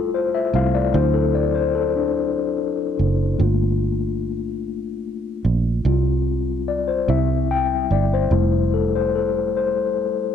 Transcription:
0, 0, Header, 1, 3, 480
1, 0, Start_track
1, 0, Key_signature, -1, "major"
1, 0, Tempo, 819113
1, 554, Time_signature, 6, 3, 24, 8
1, 6062, End_track
2, 0, Start_track
2, 0, Title_t, "Tine electric piano"
2, 0, Program_c, 0, 4
2, 0, Control_c, 0, 64, 127
2, 0, Note_on_c, 0, 55, 41
2, 0, Note_on_c, 0, 57, 40
2, 0, Note_on_c, 0, 64, 48
2, 0, Note_on_c, 0, 65, 74
2, 0, Note_on_c, 0, 69, 75
2, 81, Note_off_c, 0, 69, 0
2, 85, Note_on_c, 0, 72, 78
2, 202, Note_on_c, 0, 76, 80
2, 203, Note_off_c, 0, 72, 0
2, 310, Note_off_c, 0, 76, 0
2, 314, Note_off_c, 0, 55, 0
2, 314, Note_on_c, 0, 55, 45
2, 315, Note_off_c, 0, 57, 0
2, 315, Note_on_c, 0, 57, 40
2, 319, Note_off_c, 0, 64, 0
2, 319, Note_on_c, 0, 64, 52
2, 324, Note_on_c, 0, 77, 94
2, 438, Note_on_c, 0, 74, 82
2, 442, Note_off_c, 0, 77, 0
2, 531, Note_off_c, 0, 55, 0
2, 531, Note_off_c, 0, 57, 0
2, 533, Note_off_c, 0, 64, 0
2, 546, Note_on_c, 0, 54, 44
2, 548, Note_on_c, 0, 60, 43
2, 550, Note_on_c, 0, 64, 53
2, 552, Note_on_c, 0, 72, 84
2, 560, Note_off_c, 0, 74, 0
2, 562, Control_c, 0, 64, 0
2, 567, Note_off_c, 0, 65, 0
2, 649, Control_c, 0, 64, 127
2, 666, Note_on_c, 0, 69, 75
2, 677, Note_off_c, 0, 72, 0
2, 790, Note_on_c, 0, 74, 77
2, 794, Note_off_c, 0, 69, 0
2, 869, Note_off_c, 0, 54, 0
2, 870, Note_off_c, 0, 60, 0
2, 871, Note_off_c, 0, 64, 0
2, 907, Note_on_c, 0, 72, 80
2, 916, Note_off_c, 0, 74, 0
2, 1025, Note_on_c, 0, 69, 72
2, 1034, Note_off_c, 0, 72, 0
2, 1148, Note_on_c, 0, 62, 68
2, 1153, Note_off_c, 0, 69, 0
2, 1982, Note_on_c, 0, 57, 49
2, 1986, Note_on_c, 0, 58, 41
2, 1989, Note_on_c, 0, 65, 53
2, 2003, Control_c, 0, 64, 0
2, 2087, Control_c, 0, 64, 127
2, 2328, Note_off_c, 0, 62, 0
2, 3405, Note_off_c, 0, 57, 0
2, 3407, Note_off_c, 0, 58, 0
2, 3408, Note_off_c, 0, 65, 0
2, 3434, Note_on_c, 0, 55, 49
2, 3439, Note_on_c, 0, 60, 44
2, 3442, Control_c, 0, 64, 0
2, 3442, Note_on_c, 0, 65, 52
2, 3548, Control_c, 0, 64, 127
2, 3916, Note_on_c, 0, 74, 75
2, 4031, Note_on_c, 0, 72, 68
2, 4039, Note_off_c, 0, 74, 0
2, 4131, Note_off_c, 0, 55, 0
2, 4133, Note_off_c, 0, 60, 0
2, 4135, Note_off_c, 0, 65, 0
2, 4148, Note_on_c, 0, 55, 46
2, 4152, Note_on_c, 0, 60, 45
2, 4154, Note_on_c, 0, 64, 53
2, 4156, Note_off_c, 0, 72, 0
2, 4158, Note_on_c, 0, 76, 84
2, 4162, Control_c, 0, 64, 0
2, 4264, Control_c, 0, 64, 127
2, 4401, Note_on_c, 0, 79, 93
2, 4403, Note_off_c, 0, 76, 0
2, 4470, Note_off_c, 0, 55, 0
2, 4472, Note_off_c, 0, 60, 0
2, 4473, Note_off_c, 0, 64, 0
2, 4640, Note_on_c, 0, 74, 84
2, 4645, Note_off_c, 0, 79, 0
2, 4761, Note_off_c, 0, 74, 0
2, 4769, Note_on_c, 0, 72, 80
2, 4870, Note_on_c, 0, 55, 48
2, 4873, Note_on_c, 0, 57, 45
2, 4877, Note_on_c, 0, 64, 50
2, 4883, Control_c, 0, 64, 0
2, 4974, Control_c, 0, 64, 127
2, 5121, Note_on_c, 0, 69, 71
2, 5132, Note_off_c, 0, 72, 0
2, 5191, Note_off_c, 0, 55, 0
2, 5193, Note_off_c, 0, 57, 0
2, 5195, Note_off_c, 0, 64, 0
2, 5241, Note_off_c, 0, 69, 0
2, 5247, Note_on_c, 0, 72, 81
2, 5364, Note_off_c, 0, 72, 0
2, 5364, Note_on_c, 0, 69, 72
2, 5605, Note_on_c, 0, 72, 65
2, 5606, Note_off_c, 0, 69, 0
2, 5823, Note_off_c, 0, 72, 0
2, 6062, End_track
3, 0, Start_track
3, 0, Title_t, "Fingered electric bass"
3, 0, Program_c, 1, 33
3, 0, Note_on_c, 1, 29, 92
3, 292, Note_off_c, 1, 29, 0
3, 314, Note_on_c, 1, 36, 83
3, 535, Note_off_c, 1, 36, 0
3, 552, Note_on_c, 1, 38, 94
3, 1730, Note_off_c, 1, 38, 0
3, 1754, Note_on_c, 1, 30, 75
3, 1975, Note_off_c, 1, 30, 0
3, 1989, Note_on_c, 1, 31, 96
3, 3169, Note_off_c, 1, 31, 0
3, 3191, Note_on_c, 1, 34, 80
3, 3413, Note_off_c, 1, 34, 0
3, 3428, Note_on_c, 1, 36, 96
3, 4128, Note_off_c, 1, 36, 0
3, 4151, Note_on_c, 1, 36, 90
3, 4609, Note_off_c, 1, 36, 0
3, 4633, Note_on_c, 1, 31, 74
3, 4854, Note_off_c, 1, 31, 0
3, 4869, Note_on_c, 1, 29, 96
3, 6048, Note_off_c, 1, 29, 0
3, 6062, End_track
0, 0, End_of_file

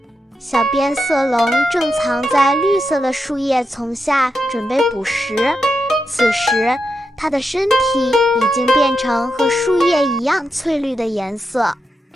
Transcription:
0, 0, Header, 1, 2, 480
1, 0, Start_track
1, 0, Tempo, 852273
1, 291, Time_signature, 2, 2, 24, 8
1, 2682, Tempo, 832178
1, 5082, Tempo, 862069
1, 5788, End_track
2, 0, Start_track
2, 0, Title_t, "Mandolin"
2, 0, Program_c, 0, 25
2, 305, Note_on_c, 0, 73, 58
2, 547, Note_on_c, 0, 78, 60
2, 550, Note_off_c, 0, 73, 0
2, 779, Note_off_c, 0, 78, 0
2, 781, Note_on_c, 0, 77, 74
2, 816, Note_off_c, 0, 77, 0
2, 827, Note_on_c, 0, 78, 59
2, 853, Note_off_c, 0, 78, 0
2, 855, Note_on_c, 0, 77, 67
2, 1016, Note_off_c, 0, 77, 0
2, 1019, Note_on_c, 0, 75, 71
2, 1254, Note_off_c, 0, 75, 0
2, 1258, Note_on_c, 0, 73, 64
2, 1285, Note_off_c, 0, 73, 0
2, 1299, Note_on_c, 0, 72, 49
2, 1326, Note_off_c, 0, 72, 0
2, 1339, Note_on_c, 0, 73, 62
2, 1938, Note_off_c, 0, 73, 0
2, 2451, Note_on_c, 0, 72, 54
2, 2672, Note_off_c, 0, 72, 0
2, 2697, Note_on_c, 0, 70, 61
2, 2739, Note_off_c, 0, 70, 0
2, 2859, Note_on_c, 0, 73, 59
2, 3018, Note_off_c, 0, 73, 0
2, 3035, Note_on_c, 0, 72, 73
2, 3179, Note_off_c, 0, 72, 0
2, 3182, Note_on_c, 0, 73, 76
2, 3335, Note_off_c, 0, 73, 0
2, 3338, Note_on_c, 0, 75, 70
2, 3379, Note_off_c, 0, 75, 0
2, 3505, Note_on_c, 0, 77, 78
2, 3660, Note_off_c, 0, 77, 0
2, 3668, Note_on_c, 0, 80, 88
2, 3994, Note_off_c, 0, 80, 0
2, 4381, Note_on_c, 0, 72, 89
2, 4617, Note_off_c, 0, 72, 0
2, 4625, Note_on_c, 0, 70, 82
2, 4763, Note_off_c, 0, 70, 0
2, 4788, Note_on_c, 0, 73, 72
2, 4939, Note_off_c, 0, 73, 0
2, 4942, Note_on_c, 0, 72, 90
2, 5339, Note_off_c, 0, 72, 0
2, 5342, Note_on_c, 0, 70, 65
2, 5570, Note_off_c, 0, 70, 0
2, 5573, Note_on_c, 0, 73, 69
2, 5788, Note_off_c, 0, 73, 0
2, 5788, End_track
0, 0, End_of_file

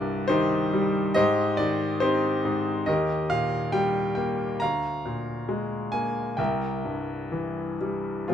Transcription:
0, 0, Header, 1, 2, 480
1, 0, Start_track
1, 0, Key_signature, -3, "minor"
1, 0, Tempo, 863309
1, 646, Time_signature, 4, 2, 24, 8
1, 2080, Tempo, 882353
1, 3520, Tempo, 953895
1, 4498, End_track
2, 0, Start_track
2, 0, Title_t, "Grand piano"
2, 0, Program_c, 0, 0
2, 0, Control_c, 0, 64, 127
2, 0, Note_on_c, 0, 36, 65
2, 0, Note_on_c, 0, 43, 50
2, 0, Note_on_c, 0, 67, 57
2, 0, Note_on_c, 0, 70, 60
2, 0, Note_on_c, 0, 74, 86
2, 154, Note_on_c, 0, 72, 93
2, 156, Note_off_c, 0, 67, 0
2, 164, Note_on_c, 0, 63, 66
2, 164, Note_on_c, 0, 67, 62
2, 166, Note_on_c, 0, 51, 68
2, 172, Note_off_c, 0, 74, 0
2, 407, Note_on_c, 0, 55, 62
2, 498, Note_off_c, 0, 72, 0
2, 623, Note_off_c, 0, 70, 0
2, 624, Note_off_c, 0, 63, 0
2, 624, Note_off_c, 0, 67, 0
2, 625, Note_off_c, 0, 36, 0
2, 626, Note_off_c, 0, 43, 0
2, 633, Note_off_c, 0, 51, 0
2, 636, Note_on_c, 0, 75, 100
2, 640, Note_off_c, 0, 55, 0
2, 643, Note_on_c, 0, 67, 68
2, 643, Note_on_c, 0, 72, 74
2, 647, Note_on_c, 0, 44, 73
2, 654, Control_c, 0, 64, 0
2, 761, Control_c, 0, 64, 127
2, 874, Note_on_c, 0, 74, 88
2, 888, Note_off_c, 0, 75, 0
2, 889, Note_on_c, 0, 51, 51
2, 1105, Note_off_c, 0, 72, 0
2, 1114, Note_on_c, 0, 72, 86
2, 1116, Note_off_c, 0, 67, 0
2, 1121, Note_on_c, 0, 63, 62
2, 1124, Note_off_c, 0, 74, 0
2, 1124, Note_on_c, 0, 67, 65
2, 1127, Note_on_c, 0, 60, 54
2, 1354, Note_off_c, 0, 44, 0
2, 1362, Note_on_c, 0, 44, 55
2, 1571, Note_off_c, 0, 72, 0
2, 1575, Note_off_c, 0, 63, 0
2, 1576, Note_off_c, 0, 67, 0
2, 1578, Note_off_c, 0, 51, 0
2, 1585, Note_off_c, 0, 60, 0
2, 1591, Note_on_c, 0, 75, 81
2, 1592, Note_off_c, 0, 44, 0
2, 1596, Note_on_c, 0, 39, 59
2, 1603, Note_on_c, 0, 70, 56
2, 1605, Control_c, 0, 64, 0
2, 1605, Note_on_c, 0, 67, 59
2, 1693, Control_c, 0, 64, 127
2, 1817, Note_off_c, 0, 75, 0
2, 1833, Note_on_c, 0, 46, 47
2, 1833, Note_on_c, 0, 77, 94
2, 2071, Note_on_c, 0, 79, 90
2, 2074, Note_on_c, 0, 55, 61
2, 2084, Note_off_c, 0, 77, 0
2, 2295, Note_off_c, 0, 79, 0
2, 2303, Note_on_c, 0, 79, 72
2, 2315, Note_on_c, 0, 58, 53
2, 2534, Note_off_c, 0, 39, 0
2, 2534, Note_off_c, 0, 46, 0
2, 2538, Note_off_c, 0, 70, 0
2, 2539, Note_off_c, 0, 67, 0
2, 2540, Note_off_c, 0, 55, 0
2, 2546, Note_on_c, 0, 82, 89
2, 2549, Note_off_c, 0, 58, 0
2, 2556, Note_on_c, 0, 38, 53
2, 2557, Note_off_c, 0, 79, 0
2, 2558, Note_on_c, 0, 77, 69
2, 2564, Control_c, 0, 64, 0
2, 2656, Control_c, 0, 64, 127
2, 2794, Note_on_c, 0, 46, 48
2, 3030, Note_on_c, 0, 56, 50
2, 3249, Note_off_c, 0, 82, 0
2, 3264, Note_on_c, 0, 80, 81
2, 3273, Note_on_c, 0, 58, 50
2, 3497, Note_off_c, 0, 38, 0
2, 3497, Note_off_c, 0, 46, 0
2, 3498, Note_off_c, 0, 77, 0
2, 3502, Note_off_c, 0, 56, 0
2, 3510, Note_on_c, 0, 79, 63
2, 3511, Note_off_c, 0, 58, 0
2, 3516, Note_on_c, 0, 36, 58
2, 3521, Note_off_c, 0, 80, 0
2, 3521, Note_on_c, 0, 70, 50
2, 3524, Note_on_c, 0, 76, 45
2, 3527, Control_c, 0, 64, 0
2, 3621, Control_c, 0, 64, 127
2, 3751, Note_on_c, 0, 43, 40
2, 3988, Note_on_c, 0, 52, 50
2, 4210, Note_off_c, 0, 79, 0
2, 4235, Note_on_c, 0, 55, 42
2, 4458, Note_off_c, 0, 36, 0
2, 4460, Note_off_c, 0, 43, 0
2, 4460, Note_off_c, 0, 70, 0
2, 4461, Note_off_c, 0, 76, 0
2, 4464, Note_off_c, 0, 52, 0
2, 4471, Note_on_c, 0, 65, 59
2, 4472, Note_off_c, 0, 55, 0
2, 4478, Note_on_c, 0, 56, 41
2, 4479, Note_on_c, 0, 60, 44
2, 4481, Note_on_c, 0, 41, 36
2, 4486, Control_c, 0, 64, 0
2, 4498, Note_off_c, 0, 41, 0
2, 4498, Note_off_c, 0, 56, 0
2, 4498, Note_off_c, 0, 60, 0
2, 4498, Note_off_c, 0, 65, 0
2, 4498, End_track
0, 0, End_of_file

